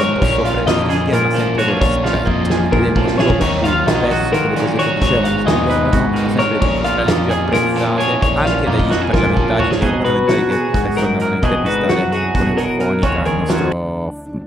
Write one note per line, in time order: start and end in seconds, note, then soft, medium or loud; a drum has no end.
0.00 0.13 G#2 medium
0.00 0.19 G#2 medium
0.00 0.20 G#2 loud
0.00 0.19 D#3 medium
0.00 0.21 D#3 medium
0.00 0.25 G#3 medium
0.00 0.23 G#3 loud
0.00 0.22 B3 loud
0.00 0.22 D#4 loud
0.00 0.19 F#4 medium
0.00 0.89 A#4 medium
0.00 0.21 C#5 medium
0.22 0.62 A#1 loud
0.22 1.78 A#2 medium
0.22 0.67 A#2 loud
0.22 0.48 F3 loud
0.22 0.46 A#3 loud
0.22 0.44 C#4 loud
0.22 0.45 C#5 loud
0.22 kick loud
0.22 crash medium
0.44 0.68 F3 medium
0.44 0.69 A#3 medium
0.44 0.70 C#4 medium
0.44 1.13 F4 medium
0.44 0.67 F5 medium
0.44 snare soft
0.44 closed hi-hat medium
0.66 1.07 F2 loud
0.66 1.57 A#2 medium
0.66 1.39 F3 medium
0.66 2.25 A#3 medium
0.66 1.38 A#3 medium
0.66 1.13 D#5 medium
0.66 snare loud
0.66 closed hi-hat loud
0.71 1.36 C#4 medium
0.90 1.57 G#4 medium
0.90 snare soft
0.90 closed hi-hat medium
1.13 1.73 A#2 loud
1.13 2.03 F4 medium
1.13 1.59 A#4 medium
1.13 closed hi-hat loud
1.34 2.96 F3 medium
1.34 1.60 A#3 medium
1.34 1.62 C#4 medium
1.34 closed hi-hat medium
1.40 1.59 F3 medium
1.58 1.80 A#2 medium
1.58 1.82 F3 loud
1.58 1.84 A#3 loud
1.58 1.68 F#4 medium
1.58 1.80 C#5 medium
1.58 closed hi-hat medium
1.62 1.84 C#4 loud
1.68 1.81 G#4 medium
1.79 2.21 A#1 loud
1.79 3.38 A#2 medium
1.79 2.26 A#2 medium
1.79 2.07 F3 loud
1.79 2.04 C#5 loud
1.79 kick loud
1.79 closed hi-hat medium
1.84 2.06 A#3 loud
1.84 2.04 C#4 loud
2.04 2.29 A#3 medium
2.04 2.30 C#4 medium
2.04 2.73 F4 medium
2.04 2.27 F5 medium
2.04 snare medium
2.08 2.28 F3 medium
2.26 2.67 F2 loud
2.26 3.17 A#2 medium
2.26 2.98 F3 medium
2.26 3.86 A#3 medium
2.26 2.98 A#3 medium
2.26 2.73 D#5 medium
2.26 kick medium
2.31 2.95 C#4 medium
2.50 3.19 G#4 medium
2.50 snare medium
2.72 3.33 A#2 loud
2.72 3.39 F4 medium
2.72 3.18 A#4 medium
2.72 kick loud
2.72 mid tom medium
2.85 mid tom medium
2.96 3.39 F3 medium
2.96 3.19 F3 medium
2.96 3.20 A#3 medium
2.96 3.21 C#4 medium
2.96 kick medium
3.07 snare medium
3.18 3.40 A#2 medium
3.18 3.41 F3 medium
3.18 3.44 A#3 medium
3.18 3.39 G#4 medium
3.18 3.40 C#5 medium
3.18 snare loud
3.22 3.42 C#4 loud
3.30 kick loud
3.41 3.82 D#2 loud
3.41 4.99 D#3 medium
3.41 3.86 D#3 loud
3.41 3.68 F#3 loud
3.41 3.66 A#3 loud
3.41 3.63 C#5 medium
3.41 kick medium
3.41 closed hi-hat medium
3.41 crash medium
3.45 3.64 D#4 loud
3.64 3.90 A#3 medium
3.64 3.91 D#4 medium
3.64 4.32 F4 medium
3.64 3.87 F5 medium
3.64 snare soft
3.64 closed hi-hat medium
3.68 3.89 F#3 medium
3.86 4.27 A#1 loud
3.86 4.77 D#3 medium
3.86 5.45 F#3 medium
3.86 4.59 F#3 medium
3.86 4.58 A#3 medium
3.86 4.33 D#5 medium
3.86 snare loud
3.86 closed hi-hat loud
3.91 4.55 D#4 medium
4.11 4.78 F#4 medium
4.11 snare soft
4.11 closed hi-hat medium
4.33 4.93 D#3 medium
4.33 4.99 F4 medium
4.33 4.79 A#4 medium
4.33 closed hi-hat medium
4.55 4.99 A#2 medium
4.55 4.81 A#3 medium
4.55 4.80 D#4 medium
4.55 snare soft
4.55 closed hi-hat medium
4.60 4.78 F#3 medium
4.78 5.00 D#3 medium
4.78 5.01 F#3 loud
4.78 5.04 A#3 medium
4.78 5.02 D#4 loud
4.78 5.22 F#4 medium
4.78 5.00 C#5 medium
4.78 snare soft
4.78 closed hi-hat medium
5.01 5.42 G#1 loud
5.01 5.47 G#2 loud
5.01 6.59 G#2 medium
5.01 5.47 D#3 loud
5.01 5.28 G#3 loud
5.01 5.26 B3 loud
5.01 5.24 D#4 loud
5.01 5.24 C#5 loud
5.01 kick loud
5.01 closed hi-hat medium
5.23 5.49 B3 medium
5.23 5.50 D#4 medium
5.23 5.92 F#4 medium
5.23 5.46 F5 medium
5.23 closed hi-hat medium
5.28 5.49 G#3 medium
5.46 5.87 D#2 loud
5.46 6.38 D#3 medium
5.46 6.63 G#3 medium
5.46 5.93 D#5 medium
5.46 snare loud
5.46 closed hi-hat medium
5.50 6.19 G#3 medium
5.50 6.17 B3 medium
5.50 6.15 D#4 medium
5.70 6.38 B4 medium
5.70 closed hi-hat medium
5.93 6.53 G#2 medium
5.93 6.59 F#4 medium
5.93 kick loud
5.93 closed hi-hat loud
6.14 6.58 D#3 medium
6.14 6.41 D#4 medium
6.14 closed hi-hat medium
6.18 6.40 G#3 medium
6.18 6.40 B3 medium
6.38 6.60 G#2 medium
6.38 6.61 D#3 loud
6.38 6.62 G#3 loud
6.38 6.62 B3 loud
6.38 6.62 D#4 loud
6.38 7.29 A#4 medium
6.38 6.60 C#5 medium
6.38 snare soft
6.38 closed hi-hat medium
6.60 7.02 A#1 loud
6.60 8.18 A#2 medium
6.60 7.07 A#2 loud
6.60 6.88 F3 loud
6.60 6.84 C#5 medium
6.60 kick loud
6.60 crash medium
6.64 6.86 A#3 loud
6.64 6.85 C#4 loud
6.84 7.09 A#3 medium
6.84 7.10 C#4 medium
6.84 7.52 F4 medium
6.84 7.07 F5 medium
6.84 snare soft
6.84 closed hi-hat medium
6.88 7.08 F3 medium
7.06 7.48 F2 loud
7.06 7.97 A#2 medium
7.06 7.78 F3 medium
7.06 8.18 A#3 medium
7.06 7.76 A#3 medium
7.06 7.53 D#5 medium
7.06 snare loud
7.06 closed hi-hat loud
7.11 7.75 C#4 medium
7.30 7.98 G#4 medium
7.30 closed hi-hat medium
7.53 8.13 A#2 loud
7.53 8.19 F4 medium
7.53 7.99 A#4 medium
7.53 snare soft
7.53 closed hi-hat loud
7.76 8.19 F3 medium
7.76 7.99 F3 medium
7.76 8.00 A#3 medium
7.76 8.02 C#4 medium
7.76 snare soft
7.76 closed hi-hat medium
7.98 8.20 A#2 medium
7.98 8.22 F3 loud
7.98 8.23 A#3 loud
7.98 8.23 C#4 loud
7.98 8.25 G#4 medium
7.98 8.21 C#5 medium
7.98 closed hi-hat medium
8.21 8.62 A#1 loud
8.21 8.66 A#2 loud
8.21 9.79 A#2 medium
8.21 8.46 F3 loud
8.21 8.45 A#3 loud
8.21 8.42 C#4 loud
8.21 8.44 C#5 medium
8.21 kick loud
8.21 closed hi-hat medium
8.44 8.67 F3 medium
8.44 8.68 A#3 medium
8.44 8.69 C#4 medium
8.44 9.13 F4 medium
8.44 8.68 F5 medium
8.44 snare medium
8.67 9.08 F2 loud
8.67 9.57 A#2 medium
8.67 9.39 F3 medium
8.67 9.79 A#3 medium
8.67 9.36 A#3 medium
8.67 9.35 C#4 medium
8.67 9.13 D#5 medium
8.67 high tom medium
8.79 kick medium
8.90 9.02 F#4 medium
8.90 snare medium
9.02 9.59 G#4 medium
9.13 9.74 A#2 medium
9.13 9.80 F4 medium
9.13 9.59 A#4 medium
9.13 kick loud
9.13 snare medium
9.25 mid tom medium
9.35 9.79 F3 medium
9.35 9.60 A#3 medium
9.35 9.61 C#4 medium
9.35 kick medium
9.40 9.59 F3 medium
9.58 9.80 A#2 loud
9.58 9.81 F3 medium
9.58 9.82 A#3 loud
9.58 9.70 F#4 medium
9.58 9.82 C#5 medium
9.58 floor tom loud
9.62 9.82 C#4 loud
9.70 9.82 G#4 medium
9.70 snare medium
9.81 11.39 B2 medium
9.81 10.02 B2 medium
9.81 10.98 D#4 medium
9.81 10.05 F#4 medium
9.81 10.05 G#4 medium
9.81 10.04 D#5 medium
9.81 kick loud
9.81 closed hi-hat medium
10.05 10.65 B2 medium
10.05 10.28 F#4 medium
10.05 10.28 B4 medium
10.05 closed hi-hat medium
10.27 10.98 F#3 medium
10.27 10.50 F#4 medium
10.27 snare loud
10.27 closed hi-hat medium
10.50 10.74 F#4 medium
10.50 10.96 G#4 medium
10.50 closed hi-hat medium
10.74 11.34 G#2 medium
10.74 11.44 F#4 medium
10.74 kick loud
10.74 snare soft
10.74 closed hi-hat medium
10.97 11.48 F#3 medium
10.97 11.43 D#4 medium
10.97 11.43 A#4 medium
10.97 snare soft
10.97 closed hi-hat medium
11.20 11.41 A#4 medium
11.20 closed hi-hat medium
11.42 13.00 B2 medium
11.42 11.63 B2 medium
11.42 12.57 D#4 medium
11.42 11.66 F#4 medium
11.42 11.66 G#4 medium
11.42 11.66 D#5 medium
11.42 kick loud
11.42 closed hi-hat medium
11.64 11.85 G#2 medium
11.64 11.91 F#4 medium
11.64 11.89 B4 medium
11.64 closed hi-hat medium
11.88 12.28 F#2 medium
11.88 12.57 F#3 medium
11.88 12.12 F#4 medium
11.88 snare loud
11.88 closed hi-hat medium
12.12 12.35 F#4 medium
12.12 12.57 G#4 medium
12.12 closed hi-hat medium
12.35 12.95 B2 medium
12.35 13.04 F#4 medium
12.35 kick loud
12.35 snare soft
12.35 closed hi-hat medium
12.57 13.02 F#3 medium
12.57 13.03 D#4 medium
12.57 13.03 A#4 medium
12.57 closed hi-hat medium
12.80 13.01 A#4 medium
12.80 closed hi-hat medium
13.02 13.23 D#2 medium
13.02 13.72 D#3 medium
13.02 13.72 C#4 medium
13.02 13.49 F4 medium
13.02 13.25 F#4 medium
13.02 13.26 C#5 medium
13.02 kick loud
13.02 closed hi-hat medium
13.25 13.72 D#2 medium
13.25 13.71 G#4 medium
13.25 13.49 A#4 medium
13.25 closed hi-hat medium
13.49 13.72 F#3 medium
13.49 13.72 F4 medium
13.49 13.72 F#4 medium
13.49 snare loud
13.49 closed hi-hat medium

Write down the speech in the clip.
un po' sopra le righe, ma sempre con rispetto ed è il motivo per cui spesso che le cose che dicevano e scrivevano erano sempre tra le più apprezzate anche dagli parlamentari, gli europarlamentari che spesso andavano a intervistare con Eurofonica nostro,